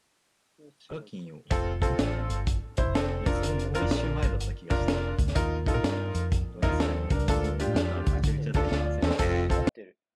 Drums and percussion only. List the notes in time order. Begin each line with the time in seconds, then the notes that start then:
1.51 kick, closed hi-hat
1.82 kick, closed hi-hat
1.99 snare, closed hi-hat
2.30 closed hi-hat
2.47 kick, closed hi-hat
2.77 kick, closed hi-hat
2.95 snare, closed hi-hat
3.26 kick, closed hi-hat
3.35 closed hi-hat
3.43 closed hi-hat
3.59 closed hi-hat
3.75 closed hi-hat
3.91 snare, closed hi-hat
4.23 kick, closed hi-hat
4.40 closed hi-hat
4.70 kick, snare, closed hi-hat
4.88 snare, closed hi-hat
5.19 kick, closed hi-hat
5.28 snare, closed hi-hat
5.36 kick, closed hi-hat
5.66 kick, closed hi-hat
5.84 snare, closed hi-hat
6.15 closed hi-hat
6.32 kick, closed hi-hat
6.63 kick, snare, closed hi-hat
6.80 snare, closed hi-hat
7.10 kick, closed hi-hat
7.19 closed hi-hat
7.28 kick, closed hi-hat
7.44 closed hi-hat
7.60 closed hi-hat
7.76 snare, closed hi-hat
8.06 kick, closed hi-hat
8.24 kick, closed hi-hat
8.54 kick, snare, closed hi-hat
8.72 snare
9.02 snare
9.11 snare
9.19 kick, closed hi-hat
9.50 kick, closed hi-hat